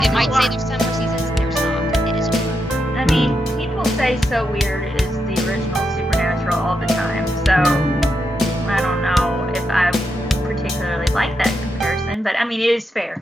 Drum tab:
HH |x-x-x-x-x-x-x-x-|x-x-x-x-x-x-x-x-|x-x-x-x-x-x-x-x-|x-x-x-x-x-x-x-x-|
SD |----o-------o---|----o-------o---|----o-------o---|----o-------o---|
BD |o------o--o-----|o-----o-o-o-----|o------o--o-----|o-----o---o-----|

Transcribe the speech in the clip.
It to might say there's ten more seasons. There's not. It is over. I mean, people say So Weird is the original Supernatural all the time. So Mhm. I don't know if I particularly like that comparison, but I mean, it is fair.